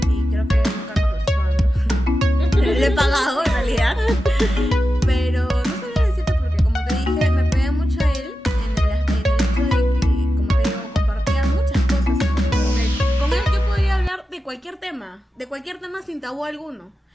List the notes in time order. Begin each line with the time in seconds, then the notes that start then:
0.02 C#2 B3 C#4 E4, kick, closed hi-hat
0.50 A#1 C#5, kick
0.65 cross-stick, snare, clap, closed hi-hat
0.96 G#1 D#5, kick
1.27 C#2 C#5, closed hi-hat
1.59 kick
1.75 B1
1.90 cross-stick, snare, closed hi-hat
2.06 B3 C#4 E4
2.21 C#2 C#5
2.52 B1 B3 D#4 G#4, kick, closed hi-hat
3.00 B1 C#5, kick
3.15 closed hi-hat
3.46 F#1 B4, kick, snare, clap
3.78 B1 D#5, kick, closed hi-hat
4.09 snare
4.25 G#1 C#5
4.40 snare, clap, closed hi-hat
4.56 B3 D#4 G#4
4.71 B1 B4
5.02 D#2 A#3 D#4 F#4, kick, closed hi-hat
5.50 B1 C#5, kick
5.65 snare, clap, closed hi-hat
5.96 A#1 D#5, kick
6.27 D#2 D#5, kick, closed hi-hat
6.59 kick
6.75 C#2 F#5
6.90 snare, closed hi-hat
7.06 A#3 D#4 F#4
7.21 D#2 D#5
7.52 C#2 B3 C#4 E4, kick, closed hi-hat
8.00 C#2 C#5, kick
8.15 closed hi-hat
8.46 G#1 B4, kick, snare, clap
8.77 C#2 D#5, kick, closed hi-hat
9.08 snare
9.25 A#1 C#5
9.40 snare, clap, closed hi-hat
9.56 B3 C#4 E4
9.71 B1 B4
10.02 C#2 B3 C#4 E4, kick, closed hi-hat
10.50 A#1 C#5, kick
10.65 cross-stick, snare, clap, closed hi-hat
10.96 G#1 D#5, kick
11.27 C#2 C#5, snare, closed hi-hat
11.44 snare
11.75 B1, snare
11.90 snare, closed hi-hat
12.06 B3 C#4 E4
12.21 C#2 C#5, snare
12.38 snare
12.52 B1 G#3 B3 D#4 B4, downlifter
13.00 B1 C#5
13.32 B4
13.46 A#1 D#5
13.77 B1